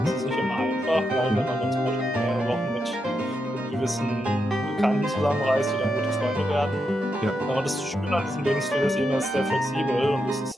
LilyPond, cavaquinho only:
\new Staff \with { instrumentName = "Cavaquinho" } { \time 4/4 \key c \minor \tempo 4 = 114 <ees' bes' c'' ees''>8 <ees' bes' c'' ees''>8. <bes' c'' ees''>16 <ees' bes' c'' ees''>16 <bes' c'' ees''>16 <aes' c'' ees'' g''>16 <aes' c'' ees'' g''>16 <aes' c'' ees'' g''>16 <aes' c'' ees'' g''>16 r16 <c'' ees'' g''>16 <aes' c'' ees'' g''>16 <c'' ees'' g''>16 | <d' bes' f'' aes''>8 <d' bes' f'' aes''>8. <bes' f'' aes''>16 <d' bes' f'' aes''>16 <bes' f'' aes''>16 <ees' bes' c'' ees''>16 <ees' bes' c'' ees''>16 <ees' bes' c'' ees''>16 <ees' bes' c'' ees''>16 r16 <bes' c'' ees''>16 <ees' bes' c'' ees''>16 <bes' c'' ees''>16 | <g' c'' ees'' aes''>8 <c'' ees''>8. <c'' ees'' aes''>16 <g' c'' ees'' aes''>16 <c'' ees'' aes''>16 <f' a' c'' ees''>16 <f' a' c'' ees''>16 <f' a' c'' ees''>16 <f' a' c'' ees''>16 r16 <a' c'' ees''>16 <f' a' c'' ees''>16 <a' c'' ees''>16 | <f' g' b' d''>8 <f' g' b' d''>8. <g' b' d''>16 <f' g' b' d''>16 <g' b' d''>16 <f' g' b' d''>16 <f' g' b' d''>16 <f' g' b' d''>16 <f' g' b' d''>16 r16 <g' b' d''>16 <f' g' b' d''>16 <g' b' d''>16 |
<ees' bes' c'' ees''>8 <ees' bes' c''>8. <bes' c'' ees''>16 <ees' bes' c'' ees''>16 <bes' c'' ees''>16 <aes' c'' bes''>16 <aes' c'' bes''>16 <aes' c'' bes''>16 <aes' c'' bes''>16 r16 <c'' bes''>16 <aes' c'' bes''>16 <c'' bes''>16 | }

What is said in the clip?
Das ist nicht immer einfach, gerade mhm. wenn man dann zum Beispiel mehrere Wochen mit, mit gewissen Bekannten zusammenreist, die dann gute Freunde werden. Ja. Und das Schöne an diesem Lebensstil ist eben, er ist sehr flexibel und es ist